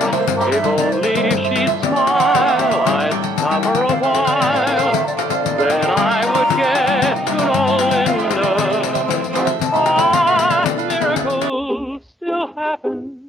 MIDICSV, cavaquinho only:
0, 0, Header, 1, 3, 480
1, 0, Start_track
1, 0, Tempo, 518583
1, 1693, Time_signature, 4, 2, 24, 8
1, 10642, End_track
2, 0, Start_track
2, 0, Title_t, "Cavaquinho"
2, 0, Program_c, 0, 24
2, 113, Note_on_c, 0, 76, 67
2, 123, Note_on_c, 0, 72, 56
2, 127, Note_on_c, 0, 69, 59
2, 233, Note_off_c, 0, 76, 0
2, 238, Note_off_c, 0, 72, 0
2, 240, Note_off_c, 0, 69, 0
2, 247, Note_on_c, 0, 64, 45
2, 251, Note_on_c, 0, 69, 48
2, 259, Note_on_c, 0, 72, 47
2, 259, Note_on_c, 0, 76, 56
2, 361, Note_off_c, 0, 64, 0
2, 362, Note_off_c, 0, 69, 0
2, 363, Note_off_c, 0, 76, 0
2, 366, Note_off_c, 0, 72, 0
2, 374, Note_on_c, 0, 76, 75
2, 381, Note_on_c, 0, 72, 61
2, 390, Note_on_c, 0, 69, 54
2, 577, Note_off_c, 0, 76, 0
2, 588, Note_on_c, 0, 76, 69
2, 590, Note_off_c, 0, 72, 0
2, 596, Note_off_c, 0, 69, 0
2, 601, Note_on_c, 0, 72, 65
2, 607, Note_on_c, 0, 69, 57
2, 711, Note_off_c, 0, 76, 0
2, 717, Note_off_c, 0, 72, 0
2, 720, Note_off_c, 0, 69, 0
2, 732, Note_on_c, 0, 64, 51
2, 737, Note_on_c, 0, 69, 50
2, 743, Note_on_c, 0, 72, 52
2, 746, Note_on_c, 0, 76, 53
2, 843, Note_off_c, 0, 64, 0
2, 845, Note_off_c, 0, 69, 0
2, 848, Note_off_c, 0, 72, 0
2, 850, Note_off_c, 0, 76, 0
2, 964, Note_on_c, 0, 64, 63
2, 972, Note_on_c, 0, 69, 71
2, 976, Note_on_c, 0, 72, 82
2, 982, Note_on_c, 0, 76, 83
2, 1063, Note_off_c, 0, 76, 0
2, 1071, Note_off_c, 0, 72, 0
2, 1074, Note_on_c, 0, 76, 60
2, 1077, Note_off_c, 0, 69, 0
2, 1079, Note_off_c, 0, 64, 0
2, 1082, Note_on_c, 0, 72, 57
2, 1088, Note_on_c, 0, 69, 54
2, 1314, Note_off_c, 0, 76, 0
2, 1318, Note_off_c, 0, 72, 0
2, 1321, Note_off_c, 0, 69, 0
2, 1334, Note_on_c, 0, 76, 72
2, 1345, Note_on_c, 0, 72, 66
2, 1350, Note_on_c, 0, 69, 60
2, 1429, Note_off_c, 0, 69, 0
2, 1437, Note_off_c, 0, 72, 0
2, 1439, Note_on_c, 0, 64, 49
2, 1440, Note_on_c, 0, 69, 50
2, 1444, Note_off_c, 0, 76, 0
2, 1448, Note_on_c, 0, 72, 54
2, 1455, Note_on_c, 0, 76, 55
2, 1539, Note_off_c, 0, 76, 0
2, 1547, Note_off_c, 0, 72, 0
2, 1550, Note_on_c, 0, 76, 76
2, 1557, Note_off_c, 0, 64, 0
2, 1557, Note_off_c, 0, 69, 0
2, 1558, Note_on_c, 0, 72, 54
2, 1568, Note_on_c, 0, 69, 50
2, 1672, Note_off_c, 0, 76, 0
2, 1676, Note_off_c, 0, 72, 0
2, 1681, Note_off_c, 0, 69, 0
2, 1684, Note_on_c, 0, 67, 51
2, 1690, Note_on_c, 0, 70, 52
2, 1697, Note_on_c, 0, 76, 48
2, 1698, Note_on_c, 0, 74, 51
2, 1799, Note_off_c, 0, 67, 0
2, 1802, Note_off_c, 0, 70, 0
2, 1804, Note_off_c, 0, 74, 0
2, 1805, Note_off_c, 0, 76, 0
2, 1815, Note_on_c, 0, 74, 70
2, 1824, Note_on_c, 0, 76, 64
2, 1830, Note_on_c, 0, 70, 56
2, 1913, Note_off_c, 0, 70, 0
2, 1915, Note_off_c, 0, 76, 0
2, 1920, Note_off_c, 0, 74, 0
2, 2025, Note_on_c, 0, 74, 72
2, 2039, Note_on_c, 0, 76, 62
2, 2043, Note_on_c, 0, 70, 58
2, 2150, Note_off_c, 0, 74, 0
2, 2156, Note_off_c, 0, 76, 0
2, 2158, Note_off_c, 0, 70, 0
2, 2165, Note_on_c, 0, 67, 44
2, 2172, Note_on_c, 0, 70, 51
2, 2173, Note_on_c, 0, 76, 51
2, 2180, Note_on_c, 0, 74, 56
2, 2273, Note_off_c, 0, 74, 0
2, 2280, Note_off_c, 0, 67, 0
2, 2283, Note_off_c, 0, 70, 0
2, 2283, Note_off_c, 0, 76, 0
2, 2284, Note_on_c, 0, 74, 75
2, 2296, Note_on_c, 0, 76, 71
2, 2303, Note_on_c, 0, 70, 61
2, 2490, Note_off_c, 0, 74, 0
2, 2501, Note_off_c, 0, 76, 0
2, 2501, Note_on_c, 0, 74, 65
2, 2509, Note_off_c, 0, 70, 0
2, 2512, Note_on_c, 0, 76, 61
2, 2520, Note_on_c, 0, 70, 51
2, 2628, Note_off_c, 0, 74, 0
2, 2633, Note_off_c, 0, 76, 0
2, 2637, Note_off_c, 0, 70, 0
2, 2641, Note_on_c, 0, 67, 47
2, 2652, Note_on_c, 0, 69, 52
2, 2654, Note_on_c, 0, 73, 55
2, 2659, Note_on_c, 0, 79, 48
2, 2757, Note_off_c, 0, 67, 0
2, 2763, Note_off_c, 0, 69, 0
2, 2764, Note_off_c, 0, 73, 0
2, 2767, Note_off_c, 0, 79, 0
2, 2874, Note_on_c, 0, 67, 68
2, 2879, Note_on_c, 0, 69, 68
2, 2886, Note_on_c, 0, 73, 77
2, 2890, Note_on_c, 0, 79, 80
2, 2972, Note_off_c, 0, 79, 0
2, 2977, Note_off_c, 0, 73, 0
2, 2983, Note_on_c, 0, 79, 64
2, 2984, Note_off_c, 0, 69, 0
2, 2988, Note_on_c, 0, 73, 65
2, 2994, Note_off_c, 0, 67, 0
2, 2995, Note_on_c, 0, 69, 56
2, 3228, Note_off_c, 0, 79, 0
2, 3231, Note_off_c, 0, 73, 0
2, 3235, Note_off_c, 0, 69, 0
2, 3251, Note_on_c, 0, 79, 72
2, 3260, Note_on_c, 0, 73, 60
2, 3270, Note_on_c, 0, 69, 60
2, 3353, Note_off_c, 0, 69, 0
2, 3358, Note_on_c, 0, 67, 48
2, 3359, Note_off_c, 0, 73, 0
2, 3363, Note_off_c, 0, 79, 0
2, 3364, Note_on_c, 0, 69, 53
2, 3370, Note_on_c, 0, 73, 55
2, 3374, Note_on_c, 0, 79, 58
2, 3462, Note_off_c, 0, 79, 0
2, 3469, Note_off_c, 0, 73, 0
2, 3473, Note_on_c, 0, 79, 65
2, 3475, Note_off_c, 0, 69, 0
2, 3476, Note_off_c, 0, 67, 0
2, 3480, Note_on_c, 0, 73, 59
2, 3487, Note_on_c, 0, 69, 57
2, 3594, Note_off_c, 0, 79, 0
2, 3597, Note_off_c, 0, 73, 0
2, 3600, Note_off_c, 0, 69, 0
2, 3610, Note_on_c, 0, 62, 45
2, 3617, Note_on_c, 0, 69, 54
2, 3622, Note_on_c, 0, 72, 51
2, 3626, Note_on_c, 0, 77, 58
2, 3717, Note_off_c, 0, 77, 0
2, 3722, Note_off_c, 0, 62, 0
2, 3725, Note_off_c, 0, 69, 0
2, 3726, Note_off_c, 0, 72, 0
2, 3729, Note_on_c, 0, 77, 65
2, 3737, Note_on_c, 0, 72, 72
2, 3746, Note_on_c, 0, 69, 59
2, 3820, Note_off_c, 0, 69, 0
2, 3824, Note_off_c, 0, 77, 0
2, 3826, Note_off_c, 0, 72, 0
2, 3930, Note_on_c, 0, 77, 75
2, 3941, Note_on_c, 0, 72, 65
2, 3948, Note_on_c, 0, 69, 55
2, 4062, Note_off_c, 0, 77, 0
2, 4067, Note_off_c, 0, 72, 0
2, 4071, Note_off_c, 0, 69, 0
2, 4073, Note_on_c, 0, 62, 51
2, 4083, Note_on_c, 0, 69, 53
2, 4086, Note_on_c, 0, 72, 52
2, 4094, Note_on_c, 0, 77, 56
2, 4191, Note_off_c, 0, 77, 0
2, 4193, Note_off_c, 0, 62, 0
2, 4198, Note_off_c, 0, 69, 0
2, 4200, Note_off_c, 0, 72, 0
2, 4202, Note_on_c, 0, 77, 76
2, 4211, Note_on_c, 0, 72, 64
2, 4217, Note_on_c, 0, 69, 62
2, 4404, Note_off_c, 0, 77, 0
2, 4413, Note_off_c, 0, 72, 0
2, 4415, Note_on_c, 0, 77, 80
2, 4422, Note_off_c, 0, 69, 0
2, 4424, Note_on_c, 0, 72, 62
2, 4433, Note_on_c, 0, 69, 54
2, 4545, Note_off_c, 0, 77, 0
2, 4549, Note_off_c, 0, 72, 0
2, 4554, Note_off_c, 0, 69, 0
2, 4560, Note_on_c, 0, 62, 55
2, 4567, Note_on_c, 0, 69, 52
2, 4574, Note_on_c, 0, 72, 50
2, 4579, Note_on_c, 0, 77, 48
2, 4677, Note_off_c, 0, 62, 0
2, 4681, Note_off_c, 0, 69, 0
2, 4684, Note_off_c, 0, 72, 0
2, 4687, Note_off_c, 0, 77, 0
2, 4786, Note_on_c, 0, 62, 71
2, 4793, Note_on_c, 0, 69, 68
2, 4797, Note_on_c, 0, 72, 69
2, 4804, Note_on_c, 0, 77, 76
2, 4897, Note_off_c, 0, 77, 0
2, 4906, Note_off_c, 0, 72, 0
2, 4908, Note_on_c, 0, 77, 71
2, 4910, Note_off_c, 0, 62, 0
2, 4912, Note_off_c, 0, 69, 0
2, 4917, Note_on_c, 0, 72, 59
2, 4923, Note_on_c, 0, 69, 51
2, 5151, Note_off_c, 0, 77, 0
2, 5156, Note_off_c, 0, 72, 0
2, 5159, Note_off_c, 0, 69, 0
2, 5167, Note_on_c, 0, 77, 80
2, 5178, Note_on_c, 0, 72, 68
2, 5182, Note_on_c, 0, 69, 61
2, 5273, Note_off_c, 0, 69, 0
2, 5274, Note_off_c, 0, 72, 0
2, 5276, Note_on_c, 0, 62, 53
2, 5281, Note_off_c, 0, 77, 0
2, 5284, Note_on_c, 0, 69, 55
2, 5285, Note_on_c, 0, 72, 57
2, 5294, Note_on_c, 0, 77, 52
2, 5367, Note_off_c, 0, 77, 0
2, 5375, Note_off_c, 0, 72, 0
2, 5378, Note_on_c, 0, 77, 66
2, 5381, Note_off_c, 0, 69, 0
2, 5386, Note_on_c, 0, 72, 57
2, 5392, Note_on_c, 0, 69, 55
2, 5395, Note_off_c, 0, 62, 0
2, 5506, Note_off_c, 0, 77, 0
2, 5510, Note_off_c, 0, 72, 0
2, 5513, Note_off_c, 0, 69, 0
2, 5524, Note_on_c, 0, 67, 45
2, 5530, Note_on_c, 0, 70, 49
2, 5534, Note_on_c, 0, 74, 56
2, 5540, Note_on_c, 0, 77, 49
2, 5639, Note_off_c, 0, 67, 0
2, 5641, Note_off_c, 0, 77, 0
2, 5642, Note_off_c, 0, 70, 0
2, 5644, Note_off_c, 0, 74, 0
2, 5652, Note_on_c, 0, 77, 72
2, 5660, Note_on_c, 0, 74, 62
2, 5665, Note_on_c, 0, 70, 52
2, 5749, Note_off_c, 0, 74, 0
2, 5753, Note_off_c, 0, 70, 0
2, 5755, Note_off_c, 0, 77, 0
2, 5870, Note_on_c, 0, 77, 73
2, 5878, Note_on_c, 0, 74, 70
2, 5891, Note_on_c, 0, 70, 56
2, 5992, Note_off_c, 0, 77, 0
2, 5996, Note_off_c, 0, 74, 0
2, 6002, Note_off_c, 0, 70, 0
2, 6008, Note_on_c, 0, 67, 49
2, 6017, Note_on_c, 0, 70, 50
2, 6023, Note_on_c, 0, 74, 51
2, 6027, Note_on_c, 0, 77, 49
2, 6121, Note_off_c, 0, 67, 0
2, 6126, Note_off_c, 0, 70, 0
2, 6126, Note_off_c, 0, 77, 0
2, 6129, Note_off_c, 0, 74, 0
2, 6137, Note_on_c, 0, 77, 66
2, 6143, Note_on_c, 0, 74, 60
2, 6150, Note_on_c, 0, 70, 59
2, 6335, Note_off_c, 0, 77, 0
2, 6338, Note_off_c, 0, 74, 0
2, 6346, Note_on_c, 0, 77, 69
2, 6349, Note_off_c, 0, 70, 0
2, 6349, Note_on_c, 0, 74, 63
2, 6361, Note_on_c, 0, 70, 56
2, 6470, Note_off_c, 0, 77, 0
2, 6472, Note_off_c, 0, 74, 0
2, 6478, Note_off_c, 0, 70, 0
2, 6490, Note_on_c, 0, 64, 48
2, 6497, Note_on_c, 0, 70, 47
2, 6501, Note_on_c, 0, 72, 51
2, 6504, Note_on_c, 0, 76, 55
2, 6602, Note_off_c, 0, 64, 0
2, 6606, Note_off_c, 0, 70, 0
2, 6608, Note_off_c, 0, 72, 0
2, 6609, Note_off_c, 0, 76, 0
2, 6721, Note_on_c, 0, 64, 68
2, 6722, Note_on_c, 0, 70, 70
2, 6729, Note_on_c, 0, 72, 82
2, 6733, Note_on_c, 0, 76, 82
2, 6814, Note_off_c, 0, 76, 0
2, 6821, Note_off_c, 0, 72, 0
2, 6825, Note_on_c, 0, 76, 63
2, 6827, Note_off_c, 0, 70, 0
2, 6832, Note_on_c, 0, 72, 58
2, 6838, Note_off_c, 0, 64, 0
2, 6838, Note_on_c, 0, 70, 49
2, 7070, Note_off_c, 0, 76, 0
2, 7073, Note_off_c, 0, 72, 0
2, 7076, Note_off_c, 0, 70, 0
2, 7097, Note_on_c, 0, 76, 75
2, 7104, Note_on_c, 0, 72, 69
2, 7112, Note_on_c, 0, 70, 57
2, 7196, Note_off_c, 0, 70, 0
2, 7199, Note_on_c, 0, 64, 49
2, 7204, Note_off_c, 0, 72, 0
2, 7206, Note_off_c, 0, 76, 0
2, 7207, Note_on_c, 0, 70, 48
2, 7215, Note_on_c, 0, 72, 49
2, 7217, Note_on_c, 0, 76, 53
2, 7288, Note_off_c, 0, 76, 0
2, 7299, Note_on_c, 0, 76, 64
2, 7302, Note_off_c, 0, 72, 0
2, 7307, Note_off_c, 0, 70, 0
2, 7313, Note_on_c, 0, 72, 62
2, 7317, Note_off_c, 0, 64, 0
2, 7318, Note_on_c, 0, 70, 53
2, 7427, Note_off_c, 0, 76, 0
2, 7434, Note_off_c, 0, 72, 0
2, 7436, Note_off_c, 0, 70, 0
2, 7450, Note_on_c, 0, 65, 51
2, 7455, Note_on_c, 0, 69, 54
2, 7458, Note_on_c, 0, 72, 54
2, 7466, Note_on_c, 0, 76, 54
2, 7561, Note_off_c, 0, 76, 0
2, 7563, Note_off_c, 0, 65, 0
2, 7565, Note_off_c, 0, 69, 0
2, 7567, Note_off_c, 0, 72, 0
2, 7572, Note_on_c, 0, 76, 69
2, 7580, Note_on_c, 0, 72, 68
2, 7590, Note_on_c, 0, 69, 60
2, 7676, Note_off_c, 0, 72, 0
2, 7677, Note_off_c, 0, 69, 0
2, 7684, Note_off_c, 0, 76, 0
2, 7789, Note_on_c, 0, 76, 74
2, 7795, Note_on_c, 0, 72, 67
2, 7805, Note_on_c, 0, 69, 62
2, 7912, Note_off_c, 0, 76, 0
2, 7915, Note_off_c, 0, 72, 0
2, 7920, Note_off_c, 0, 69, 0
2, 7926, Note_on_c, 0, 65, 45
2, 7932, Note_on_c, 0, 69, 46
2, 7933, Note_on_c, 0, 72, 50
2, 7944, Note_on_c, 0, 76, 53
2, 8040, Note_off_c, 0, 65, 0
2, 8040, Note_off_c, 0, 76, 0
2, 8043, Note_off_c, 0, 69, 0
2, 8044, Note_off_c, 0, 72, 0
2, 8051, Note_on_c, 0, 76, 72
2, 8061, Note_on_c, 0, 72, 60
2, 8069, Note_on_c, 0, 69, 53
2, 8255, Note_off_c, 0, 76, 0
2, 8264, Note_off_c, 0, 72, 0
2, 8267, Note_on_c, 0, 76, 73
2, 8274, Note_off_c, 0, 69, 0
2, 8275, Note_on_c, 0, 72, 68
2, 8285, Note_on_c, 0, 69, 57
2, 8391, Note_off_c, 0, 76, 0
2, 8395, Note_off_c, 0, 72, 0
2, 8400, Note_off_c, 0, 69, 0
2, 8412, Note_on_c, 0, 65, 49
2, 8416, Note_on_c, 0, 69, 50
2, 8422, Note_on_c, 0, 72, 49
2, 8425, Note_on_c, 0, 76, 53
2, 8524, Note_off_c, 0, 65, 0
2, 8526, Note_off_c, 0, 69, 0
2, 8529, Note_off_c, 0, 72, 0
2, 8530, Note_off_c, 0, 76, 0
2, 8635, Note_on_c, 0, 65, 74
2, 8643, Note_on_c, 0, 69, 79
2, 8644, Note_on_c, 0, 72, 70
2, 8654, Note_on_c, 0, 76, 85
2, 8736, Note_off_c, 0, 76, 0
2, 8744, Note_off_c, 0, 72, 0
2, 8747, Note_on_c, 0, 76, 69
2, 8755, Note_off_c, 0, 65, 0
2, 8755, Note_off_c, 0, 69, 0
2, 8755, Note_on_c, 0, 72, 54
2, 8766, Note_on_c, 0, 69, 60
2, 8991, Note_off_c, 0, 76, 0
2, 8995, Note_off_c, 0, 72, 0
2, 9000, Note_off_c, 0, 69, 0
2, 9012, Note_on_c, 0, 76, 78
2, 9026, Note_on_c, 0, 72, 66
2, 9031, Note_on_c, 0, 69, 60
2, 9113, Note_off_c, 0, 69, 0
2, 9115, Note_off_c, 0, 72, 0
2, 9117, Note_on_c, 0, 65, 47
2, 9123, Note_off_c, 0, 76, 0
2, 9124, Note_on_c, 0, 69, 51
2, 9127, Note_on_c, 0, 72, 53
2, 9136, Note_on_c, 0, 76, 48
2, 9222, Note_off_c, 0, 76, 0
2, 9232, Note_off_c, 0, 72, 0
2, 9233, Note_on_c, 0, 76, 65
2, 9236, Note_off_c, 0, 65, 0
2, 9240, Note_off_c, 0, 69, 0
2, 9243, Note_on_c, 0, 72, 62
2, 9250, Note_on_c, 0, 69, 54
2, 9354, Note_off_c, 0, 76, 0
2, 9359, Note_off_c, 0, 72, 0
2, 9362, Note_off_c, 0, 69, 0
2, 9377, Note_on_c, 0, 62, 50
2, 9383, Note_on_c, 0, 69, 50
2, 9386, Note_on_c, 0, 71, 47
2, 9394, Note_on_c, 0, 77, 56
2, 9486, Note_off_c, 0, 62, 0
2, 9489, Note_off_c, 0, 69, 0
2, 9490, Note_off_c, 0, 71, 0
2, 9491, Note_off_c, 0, 77, 0
2, 9502, Note_on_c, 0, 77, 62
2, 9510, Note_on_c, 0, 71, 61
2, 9516, Note_on_c, 0, 69, 52
2, 9600, Note_off_c, 0, 69, 0
2, 9604, Note_off_c, 0, 71, 0
2, 9604, Note_off_c, 0, 77, 0
2, 9714, Note_on_c, 0, 77, 72
2, 9728, Note_on_c, 0, 71, 65
2, 9731, Note_on_c, 0, 69, 54
2, 9834, Note_off_c, 0, 77, 0
2, 9841, Note_off_c, 0, 71, 0
2, 9843, Note_off_c, 0, 69, 0
2, 9849, Note_on_c, 0, 62, 47
2, 9855, Note_on_c, 0, 69, 45
2, 9962, Note_off_c, 0, 62, 0
2, 9965, Note_off_c, 0, 69, 0
2, 9975, Note_on_c, 0, 77, 73
2, 9981, Note_on_c, 0, 71, 68
2, 9988, Note_on_c, 0, 69, 55
2, 10176, Note_off_c, 0, 77, 0
2, 10185, Note_off_c, 0, 71, 0
2, 10187, Note_on_c, 0, 77, 67
2, 10190, Note_off_c, 0, 69, 0
2, 10196, Note_on_c, 0, 71, 61
2, 10201, Note_on_c, 0, 69, 57
2, 10311, Note_off_c, 0, 77, 0
2, 10316, Note_off_c, 0, 71, 0
2, 10318, Note_off_c, 0, 69, 0
2, 10332, Note_on_c, 0, 64, 48
2, 10337, Note_on_c, 0, 68, 59
2, 10343, Note_on_c, 0, 71, 50
2, 10349, Note_on_c, 0, 74, 59
2, 10443, Note_off_c, 0, 64, 0
2, 10446, Note_off_c, 0, 68, 0
2, 10449, Note_off_c, 0, 71, 0
2, 10452, Note_off_c, 0, 74, 0
2, 10562, Note_on_c, 0, 64, 67
2, 10566, Note_on_c, 0, 68, 72
2, 10571, Note_on_c, 0, 71, 72
2, 10576, Note_on_c, 0, 74, 75
2, 10642, Note_off_c, 0, 64, 0
2, 10642, Note_off_c, 0, 68, 0
2, 10642, Note_off_c, 0, 71, 0
2, 10642, Note_off_c, 0, 74, 0
2, 10642, End_track
3, 0, Start_track
3, 0, Title_t, "Muted cavaquinho strokes"
3, 6, Note_on_c, 9, 29, 34
3, 99, Note_off_c, 9, 29, 0
3, 857, Note_on_c, 9, 29, 33
3, 949, Note_off_c, 9, 29, 0
3, 1921, Note_on_c, 9, 29, 35
3, 2014, Note_off_c, 9, 29, 0
3, 2771, Note_on_c, 9, 29, 36
3, 2864, Note_off_c, 9, 29, 0
3, 3829, Note_on_c, 9, 29, 39
3, 3921, Note_off_c, 9, 29, 0
3, 4689, Note_on_c, 9, 29, 39
3, 4782, Note_off_c, 9, 29, 0
3, 5760, Note_on_c, 9, 29, 42
3, 5852, Note_off_c, 9, 29, 0
3, 6615, Note_on_c, 9, 29, 34
3, 6708, Note_off_c, 9, 29, 0
3, 7687, Note_on_c, 9, 29, 39
3, 7779, Note_off_c, 9, 29, 0
3, 8536, Note_on_c, 9, 29, 34
3, 8629, Note_off_c, 9, 29, 0
3, 9608, Note_on_c, 9, 29, 37
3, 9701, Note_off_c, 9, 29, 0
3, 10459, Note_on_c, 9, 29, 36
3, 10551, Note_off_c, 9, 29, 0
3, 10642, End_track
0, 0, End_of_file